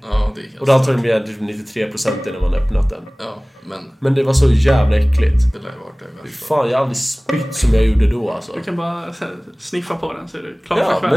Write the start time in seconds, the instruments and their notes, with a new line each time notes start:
0.12 analog synth bass F#1
2.08 cross-stick
2.40 analog synth bass E1
2.73 analog synth bass F#1
4.36 analog synth bass C#2
4.68 cross-stick
5.33 analog synth bass B1
7.29 cross-stick
7.62 analog synth bass A1
7.94 analog synth bass B1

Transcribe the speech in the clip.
ja det Och det antagligen typ 93% i när man öppnat den. Ja, men Men det var så jävla äckligt. det lär ju varit det. Fan, jag har aldrig spytt som jag gjorde då alltså. Du kan bara här, sniffa på den så är du klar för Ja, kvällen.